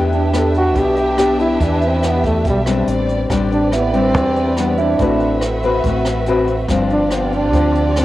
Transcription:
0.00 0.76 E2 loud
0.00 0.74 E3 medium
0.00 0.30 B3 medium
0.00 0.31 D4 medium
0.00 2.85 D4 medium
0.00 0.31 G4 medium
0.00 3.27 G4 medium
0.00 3.27 B4 medium
0.00 2.85 E5 medium
0.12 1.40 D4 soft
0.12 closed hi-hat soft
0.33 1.15 B3 medium
0.33 1.15 D4 medium
0.33 1.15 G4 medium
0.33 0.55 A4 medium
0.33 cross-stick medium
0.33 closed hi-hat soft
0.54 0.79 F#4 loud
0.54 closed hi-hat soft
0.76 1.56 B1 medium
0.76 1.59 B2 medium
0.76 1.40 G4 medium
0.76 kick medium
0.76 closed hi-hat soft
0.96 closed hi-hat soft
1.18 1.75 B3 medium
1.18 1.75 D4 medium
1.18 1.75 G4 medium
1.18 cross-stick medium
1.18 closed hi-hat soft
1.40 1.66 E4 medium
1.40 closed hi-hat soft
1.60 2.46 E2 medium
1.60 2.43 E3 medium
1.60 1.84 D4 medium
1.60 kick medium
1.60 closed hi-hat soft
1.82 closed hi-hat soft
1.87 2.08 C4 medium
2.02 2.45 B3 medium
2.02 2.45 D4 soft
2.02 2.45 G4 medium
2.02 cross-stick medium
2.02 closed hi-hat soft
2.06 2.26 B3 medium
2.24 2.45 A3 medium
2.24 kick medium
2.24 closed hi-hat soft
2.45 2.85 B1 medium
2.45 2.85 B2 soft
2.45 kick medium
2.45 closed hi-hat soft
2.49 2.61 G3 medium
2.66 3.27 G3 medium
2.66 3.27 C4 medium
2.66 3.27 D4 medium
2.66 cross-stick medium
2.66 closed hi-hat soft
2.87 3.27 A1 medium
2.87 3.29 C4 medium
2.87 3.29 D5 medium
2.87 closed hi-hat soft
3.09 closed hi-hat soft
3.30 4.15 A1 medium
3.30 4.13 A2 medium
3.30 3.72 G3 medium
3.30 8.05 C4 medium
3.30 3.73 C4 soft
3.30 3.73 D4 medium
3.30 4.98 G4 medium
3.30 4.98 B4 medium
3.30 4.98 D5 medium
3.30 kick medium
3.30 cross-stick medium
3.30 closed hi-hat soft
3.52 3.76 D4 medium
3.52 closed hi-hat soft
3.72 3.93 B3 medium
3.72 4.77 E4 soft
3.72 cross-stick soft
3.72 closed hi-hat soft
3.94 4.54 G3 medium
3.94 4.60 C4 loud
3.94 4.54 C4 medium
3.94 4.54 D4 medium
3.94 closed hi-hat soft
4.14 4.95 E2 medium
4.14 4.98 E3 soft
4.14 kick medium
4.14 closed hi-hat soft
4.36 closed hi-hat soft
4.57 4.97 G3 medium
4.57 4.82 B3 medium
4.57 4.97 C4 medium
4.57 4.97 D4 medium
4.57 cross-stick medium
4.57 closed hi-hat soft
4.78 5.43 D4 medium
4.78 5.18 E4 medium
4.78 closed hi-hat soft
4.98 5.80 A1 medium
4.98 5.83 A3 medium
4.98 5.42 C4 medium
4.98 6.67 F#4 medium
4.98 5.42 F#4 soft
4.98 6.67 B4 medium
4.98 5.43 B4 medium
4.98 6.67 E5 medium
4.98 kick medium
4.98 closed hi-hat soft
5.20 closed hi-hat soft
5.41 cross-stick medium
5.41 closed hi-hat soft
5.63 6.24 C4 medium
5.63 6.24 F#4 medium
5.63 6.24 B4 medium
5.63 closed hi-hat soft
5.84 6.65 A1 medium
5.84 6.68 A3 medium
5.84 kick medium
5.84 closed hi-hat soft
6.05 cross-stick medium
6.05 closed hi-hat soft
6.26 6.55 C4 medium
6.26 6.55 F#4 medium
6.26 6.55 B4 medium
6.26 closed hi-hat soft
6.48 closed hi-hat soft
6.69 7.53 G1 medium
6.69 7.52 G2 medium
6.69 7.08 F3 medium
6.69 7.09 C4 medium
6.69 7.09 D4 medium
6.69 8.05 F4 medium
6.69 8.05 G4 medium
6.69 8.05 D5 medium
6.69 kick medium
6.69 cross-stick medium
6.69 closed hi-hat soft
6.90 7.15 D4 medium
6.90 closed hi-hat soft
7.11 7.51 F3 medium
7.11 7.34 B3 medium
7.11 7.51 C4 medium
7.11 7.51 D4 medium
7.11 cross-stick medium
7.11 closed hi-hat soft
7.32 8.00 D4 loud
7.32 closed hi-hat soft
7.53 8.05 D2 medium
7.53 8.05 D3 medium
7.53 7.93 F3 medium
7.53 7.93 C4 medium
7.53 7.93 D4 medium
7.53 kick medium
7.53 closed hi-hat soft
7.75 closed hi-hat soft
7.96 8.05 F3 medium
7.96 8.05 C4 medium
7.96 8.05 D4 medium
7.96 cross-stick medium
7.96 closed hi-hat soft

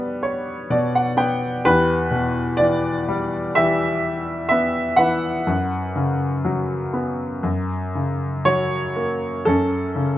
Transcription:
0.00 0.69 B2 medium
0.00 1.65 G3 soft
0.00 1.17 B3 medium
0.00 1.13 B4 medium
0.00 0.69 D5 loud
0.23 0.67 C#5 medium
0.70 1.61 B2 medium
0.70 0.92 D5 medium
0.95 1.16 F#5 medium
1.17 1.62 B3 soft
1.17 1.60 G5 medium
1.65 5.44 E2 medium
1.65 3.51 G4 medium
1.65 2.62 B4 medium
2.11 3.98 B2 medium
2.57 3.56 E3 soft
2.57 3.57 D5 medium
3.08 4.95 G3 soft
3.55 4.96 E3 medium
3.55 5.44 G4 medium
3.55 4.47 E5 medium
4.49 5.45 B3 soft
4.49 4.99 E5 medium
4.96 5.45 E3 soft
4.96 6.91 B4 medium
4.96 6.91 F#5 medium
5.47 7.41 F#2 medium
5.96 7.41 C#3 soft
6.45 7.42 F#3 soft
6.93 7.43 B3 soft
7.43 9.41 F#2 medium
7.95 9.42 C#3 soft
8.45 9.43 F#3 soft
8.45 9.49 C#5 medium
8.96 9.45 A#3 soft
9.45 10.17 F#2 soft
9.45 10.17 C#4 medium
9.45 10.17 A4 medium
9.96 10.17 C#3 soft

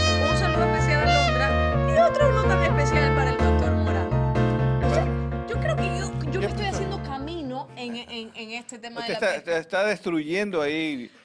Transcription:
0.00 0.23 F2 medium
0.00 0.55 D#5 loud
0.06 0.25 A3 loud
0.06 0.25 D#4 medium
0.06 0.25 F4 medium
0.06 0.26 C5 loud
0.30 0.49 C2 loud
0.30 0.49 A3 medium
0.30 0.49 D#4 medium
0.30 0.49 F4 medium
0.30 0.49 C5 medium
0.54 0.73 B1 medium
0.54 0.73 A3 loud
0.54 0.73 D#4 loud
0.54 0.73 F4 loud
0.54 1.06 A4 loud
0.54 0.73 D#5 loud
0.78 0.97 C2 loud
0.78 0.97 A3 medium
0.78 0.97 D#4 medium
0.78 0.97 F4 medium
0.78 0.97 C5 medium
1.01 1.50 C#2 loud
1.01 1.69 C#3 medium
1.01 1.20 A#3 medium
1.01 1.20 C#4 medium
1.01 1.20 F4 medium
1.01 1.20 C5 loud
1.01 1.30 F5 loud
1.26 1.45 A#3 medium
1.26 1.45 C#4 medium
1.26 1.45 F4 medium
1.26 1.45 C#5 medium
1.26 1.77 D#5 loud
1.48 1.69 D#2 medium
1.48 1.68 A#3 medium
1.48 1.68 C#4 loud
1.48 1.68 F4 medium
1.48 1.68 C5 loud
1.72 1.92 C#2 medium
1.72 1.91 A#3 medium
1.72 1.91 C#4 medium
1.72 1.91 F4 medium
1.72 1.91 C#5 loud
1.72 2.00 C#5 medium
1.96 2.15 A#3 medium
1.96 2.16 C#4 medium
1.96 2.15 F4 medium
1.96 2.49 C5 loud
1.96 2.16 C#5 medium
2.10 muted picked electric bass stroke soft
2.20 2.39 C2 loud
2.20 2.39 A#3 medium
2.20 2.39 C#4 medium
2.20 2.40 F4 medium
2.20 2.40 A#4 medium
2.44 2.63 C#2 loud
2.44 2.63 A#3 loud
2.44 2.63 C#4 medium
2.44 2.63 F4 loud
2.44 2.63 A#4 loud
2.48 2.73 C#5 medium
2.68 2.87 C2 medium
2.68 2.87 A#3 medium
2.68 2.87 C#4 medium
2.68 2.87 F4 medium
2.68 2.87 G#4 medium
2.68 3.65 A4 loud
2.91 3.30 C#2 loud
2.91 3.60 C#3 medium
2.91 3.11 A3 loud
2.91 3.11 D#4 loud
2.91 3.11 F4 medium
2.91 3.11 C5 loud
3.15 3.34 A3 medium
3.15 3.35 D#4 medium
3.15 3.35 F4 medium
3.15 3.34 C5 medium
3.39 3.59 D#2 medium
3.39 3.58 A3 loud
3.39 3.58 D#4 loud
3.39 3.58 F4 loud
3.39 3.58 C5 loud
3.62 4.01 F2 medium
3.62 3.81 A3 loud
3.62 3.81 D#4 loud
3.62 3.82 F4 medium
3.62 3.82 D#5 loud
3.86 4.06 A3 loud
3.86 4.06 D#4 medium
3.86 4.06 F4 loud
3.86 4.06 C5 loud
4.11 4.30 C2 loud
4.11 4.30 A3 medium
4.11 4.30 D#4 medium
4.11 4.30 F4 medium
4.11 4.30 D#5 loud
4.11 4.23 A#5 medium
4.24 4.35 A5 medium
4.35 4.54 B1 loud
4.35 4.54 A3 loud
4.35 4.54 D#4 loud
4.35 4.54 F4 loud
4.35 4.54 C5 loud
4.35 4.57 F5 medium
4.58 4.77 C2 medium
4.58 4.78 A3 loud
4.58 4.78 D#4 medium
4.58 4.78 F4 medium
4.58 4.78 C5 medium
4.58 4.81 D#5 medium
4.82 5.39 C#2 loud
4.82 5.50 C#3 medium
4.82 5.01 A#3 loud
4.82 5.02 C#4 loud
4.82 5.02 F4 loud
4.82 5.02 C5 loud
5.06 5.25 A#3 medium
5.06 5.25 C#4 medium
5.06 5.25 F4 medium
5.06 5.25 C5 medium
5.31 5.50 A#3 medium
5.31 5.50 C#4 medium
5.31 5.50 F4 medium
5.31 5.50 C5 medium
5.54 5.63 C2 loud
5.54 5.73 A#3 medium
5.54 5.73 C#4 medium
5.54 5.73 F4 medium
5.54 5.73 C5 loud
5.65 5.75 C#2 medium
5.77 6.05 C#2 loud
5.77 5.97 A#3 loud
5.77 5.97 C#4 loud
5.77 5.96 F4 loud
5.77 5.97 C5 loud
6.01 6.20 A#3 medium
6.01 6.20 C#4 medium
6.01 6.20 F4 medium
6.01 6.20 G#4 medium
6.13 6.23 C2 medium
6.25 6.44 C2 medium
6.25 6.45 A#3 loud
6.25 6.45 C#4 medium
6.25 6.45 F4 medium
6.25 6.45 C5 medium
6.49 6.68 C2 loud
6.49 6.68 A#3 medium
6.49 6.68 C#4 medium
6.49 6.68 F4 medium
6.49 6.68 G#4 loud
6.73 7.10 C#2 loud
6.73 7.41 C#3 medium
6.73 6.92 A3 loud
6.73 6.92 D#4 loud
6.73 6.92 F4 loud
6.73 6.92 C5 loud
6.98 7.16 A3 loud
6.98 7.16 D#4 medium
6.98 7.16 F4 medium
6.98 7.16 C5 loud
7.20 7.39 C2 medium
7.20 7.39 A3 medium
7.20 7.39 D#4 medium
7.20 7.40 F4 medium
7.20 7.40 A4 medium
7.44 7.63 C#3 medium
7.44 7.63 A3 medium
7.44 7.64 D#4 medium
7.44 7.64 F4 medium
7.44 7.64 C5 medium
7.68 7.96 C3 medium
7.68 7.87 A3 loud
7.68 7.87 D#4 loud
7.68 7.87 F4 loud
7.68 7.88 A4 loud
7.92 8.11 A3 medium
7.92 8.11 D#4 medium
7.92 8.11 F4 medium
7.92 8.11 C5 medium
8.04 8.13 D#2 medium
8.16 8.35 F2 medium
8.16 8.35 A3 medium
8.16 8.35 D#4 medium
8.16 8.35 F4 medium
8.16 8.35 C5 medium
8.16 8.39 F5 medium
8.40 8.58 C2 medium
8.40 8.59 A3 medium
8.40 8.59 D#4 medium
8.40 8.59 F4 medium
8.40 8.59 D#5 medium
8.40 8.63 A5 medium

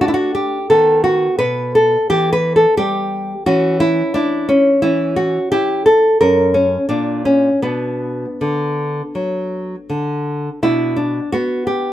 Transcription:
0.00 0.68 A3 soft
0.00 0.57 D4 soft
0.00 0.08 F#4 medium
0.08 0.13 E4 medium
0.14 0.34 F#4 medium
0.35 0.69 G4 medium
0.70 1.27 D#3 soft
0.70 2.06 B3 soft
0.70 1.03 A4 medium
1.04 1.38 F#4 medium
1.39 1.96 B2 medium
1.39 1.74 B4 medium
1.75 2.09 A4 medium
2.10 2.65 E3 soft
2.10 3.43 B3 soft
2.10 2.32 G4 medium
2.33 2.55 B4 medium
2.56 2.77 A4 medium
2.77 3.33 G3 soft
2.77 3.44 G4 medium
3.46 4.01 E3 medium
3.46 4.47 C#4 soft
3.46 3.80 F#4 medium
3.80 4.13 E4 medium
4.14 4.47 D4 medium
4.14 4.69 E4 medium
4.49 4.81 C#4 medium
4.82 5.37 E3 medium
4.82 6.16 C#4 soft
4.82 5.15 E4 medium
5.16 5.50 F#4 medium
5.52 6.07 E4 medium
5.52 5.84 G4 medium
5.86 6.19 A4 medium
6.21 6.76 F#2 soft
6.21 6.53 C#4 soft
6.21 6.53 A#4 medium
6.54 6.88 C#4 medium
6.89 7.49 A#2 soft
6.89 7.24 D4 medium
7.25 7.62 C#4 medium
7.62 8.24 B2 soft
7.62 9.85 B3 medium
7.62 10.59 D4 soft
8.41 9.01 D3 soft
9.15 9.75 F#3 soft
9.90 10.48 D3 soft
10.63 11.19 B2 medium
10.63 10.95 D4 soft
10.63 10.96 E4 medium
10.96 11.30 D4 medium
11.32 11.89 B3 soft
11.32 11.66 F#4 medium
11.67 11.92 G4 medium

